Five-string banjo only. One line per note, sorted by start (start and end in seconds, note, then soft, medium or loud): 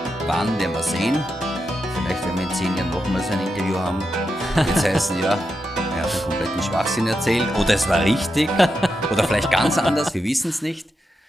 0.00 0.30 G3 medium
0.00 0.17 E4 medium
0.05 0.47 B3 medium
0.20 0.57 E4 medium
0.33 0.72 G4 medium
0.48 0.74 B3 medium
0.60 0.99 E3 medium
0.75 1.14 B3 medium
0.87 1.26 E4 medium
1.02 1.39 G3 medium
1.14 1.56 B3 medium
1.29 1.66 E4 soft
1.42 1.69 G4 medium
1.56 1.69 B3 medium
1.69 1.83 B3 medium
1.83 1.96 B3 medium
1.96 2.10 B3 medium
2.10 2.38 B3 medium
2.23 2.49 D#4 medium
2.38 2.65 B3 medium
2.50 2.89 D#4 medium
2.65 2.77 B3 medium
2.78 3.04 B3 medium
2.92 3.19 D#4 medium
3.05 3.32 B3 medium
3.20 3.46 D#4 medium
3.32 3.60 B3 medium
3.47 3.73 D#4 medium
3.60 3.86 B3 medium
3.74 3.86 D#4 medium
3.87 4.25 G3 medium
4.01 4.38 B3 medium
4.14 4.55 E4 medium
4.29 4.65 G4 medium
4.41 4.80 B3 medium
4.56 5.10 E4 soft
4.68 5.07 G4 medium
4.83 5.20 B3 medium
4.96 5.22 G3 medium
5.10 5.37 E4 medium
5.23 5.61 G3 medium
5.37 5.91 E4 medium
5.50 5.88 B3 medium
5.64 6.01 G4 medium
5.77 6.04 G3 medium
5.92 6.31 E4 medium
6.04 6.43 A3 medium
6.32 6.73 E4 medium
6.46 6.83 G4 medium
6.59 6.97 C4 medium
6.73 7.54 E4 medium
6.86 7.13 G4 medium
7.00 7.13 C4 medium
7.13 7.39 G3 medium
7.40 7.79 G3 medium
7.55 7.91 E4 medium
7.67 8.06 B3 medium
7.82 8.19 G4 medium
7.94 8.21 G3 medium
8.09 8.20 E4 medium
8.21 8.63 E4 medium
8.36 8.73 B3 medium
8.48 8.75 G3 medium
8.63 9.57 E4 medium
8.76 9.30 G3 medium
8.90 9.16 B3 medium
9.03 9.71 G4 medium
9.18 9.30 B3 medium
9.30 9.69 G3 medium
9.45 9.82 C4 medium
9.57 9.83 E4 medium
9.72 9.98 G4 medium
9.84 10.07 E4 medium
9.99 10.07 G4 medium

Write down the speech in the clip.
Wann werden wir sehen? Vielleicht, wenn wir in zehn Jahren noch einmal so ein Interview haben, wird es heißen, ja, er hat einen kompletten Schwachsinn erzählt oder es war richtig oder vielleicht ganz anders, wir wissen es nicht.